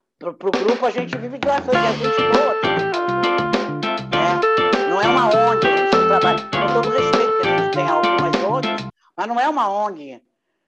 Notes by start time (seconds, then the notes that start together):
0.54 snare
0.68 snare
0.98 high tom
1.13 mid tom
1.43 floor tom
1.58 floor tom
1.72 D2 C4 F4 A4 D5, kick, crash, muted conga
1.88 muted clean electric guitar stroke, snare, closed hi-hat
2.03 A4, muted clean electric guitar stroke, closed hi-hat
2.17 G1 C4 F4 A4 D5, kick, closed hi-hat
2.32 snare, closed hi-hat, high conga
2.48 muted clean electric guitar stroke, muted fingered electric bass stroke
2.63 A1 C4 F4 G4 A4 D5, kick, closed hi-hat
2.77 muted clean electric guitar stroke, closed hi-hat, low conga
2.93 F4, closed hi-hat
3.08 C2, muted clean electric guitar stroke, closed hi-hat
3.23 C4 F4 A4 D5, closed hi-hat, muted conga
3.37 D2, muted clean electric guitar stroke, kick, closed hi-hat
3.52 muted clean electric guitar stroke, snare, closed hi-hat, high conga
3.68 D3
3.82 C4 F4 A4 E5, closed hi-hat, high conga
3.98 C2, muted clean electric guitar stroke, closed hi-hat
4.12 D2 C4 F4 A4 D5, kick, closed hi-hat, muted conga
4.27 muted clean electric guitar stroke, snare, closed hi-hat
4.42 A4, muted clean electric guitar stroke, closed hi-hat
4.57 C4 F4 A4 D5, muted fingered electric bass stroke, kick, closed hi-hat
4.73 G4, snare, closed hi-hat, high conga
4.88 muted clean electric guitar stroke
5.03 D2 C4 F4 A4 D5, kick, closed hi-hat
5.17 muted clean electric guitar stroke, closed hi-hat
5.31 C2 A4, closed hi-hat, low conga
5.47 muted clean electric guitar stroke, closed hi-hat
5.62 C4 F4 G4 A4 D5, kick, closed hi-hat, muted conga, low conga
5.77 muted clean electric guitar stroke, closed hi-hat
5.92 F2 A4, muted clean electric guitar stroke, snare, closed hi-hat, high conga
6.21 D2 C4 F4 A4 E5, kick, closed hi-hat, high conga
6.37 muted clean electric guitar stroke, closed hi-hat
6.52 D2 C4 F4 A4 D5, kick, closed hi-hat, muted conga
6.68 muted clean electric guitar stroke, snare, closed hi-hat
6.83 A4, muted clean electric guitar stroke, closed hi-hat, muted conga
6.98 A1 C4 F4 A4 D5, kick, closed hi-hat
7.13 snare, closed hi-hat, high conga
7.28 muted clean electric guitar stroke, muted fingered electric bass stroke
7.43 A1 C4 F4 G4 A4 D5, kick, closed hi-hat
7.58 muted clean electric guitar stroke, closed hi-hat, low conga
7.73 D3 F4, closed hi-hat
7.88 muted clean electric guitar stroke, closed hi-hat
8.03 C4 F4 A4 D5, muted fingered electric bass stroke, closed hi-hat, muted conga
8.18 D3, muted clean electric guitar stroke, kick, closed hi-hat
8.33 muted clean electric guitar stroke, snare, closed hi-hat, high conga
8.49 D3
8.62 C4 F4 A4 E5, closed hi-hat, high conga
8.77 C2, muted clean electric guitar stroke, closed hi-hat